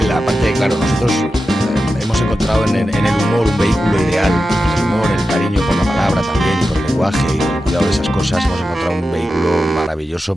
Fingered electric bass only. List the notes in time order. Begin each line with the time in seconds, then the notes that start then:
0.02 C2
0.29 A#1
0.56 C3
0.82 C2
1.48 G2
1.62 muted fingered electric bass stroke
1.75 C2
2.14 A#1
2.41 G#1
2.66 A#2
2.93 A#1
3.59 F2
3.72 muted fingered electric bass stroke
3.86 A#1
4.25 A#1
4.51 G#1
4.77 A#2
5.04 A#1
5.70 F2
5.83 muted fingered electric bass stroke
5.97 A#1
6.35 C2
6.62 A#1
6.89 C3
7.15 C2
7.81 G2
7.93 muted fingered electric bass stroke
8.08 C2